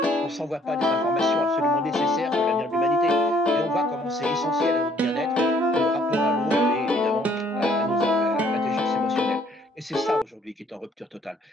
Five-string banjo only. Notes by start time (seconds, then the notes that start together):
0.02 B3 D4 E4 G#4
0.81 A3 C4 E4 G4
1.19 A3 C4 E4 G4
1.93 A3 C4 F4 A4
2.32 A3 C4 F4 A4
3.08 A3 D4 F4 A4
3.46 A3 D4 F4 A4
4.23 B3 E4 G#4 B4
4.60 B3 E4 G#4 B4
5.36 C4 E4 A4 B4
5.74 C4 E4 A4 B4
6.51 D4 F#4 A4 B4
6.88 D4 F#4 A4 B4
7.62 B3 E4 G#4 B4
8.00 B3 E4 G#4 B4
8.77 C4 E4 A4 B4
9.16 C4 E4 A4 B4
9.93 C#4 E4 G#4 A4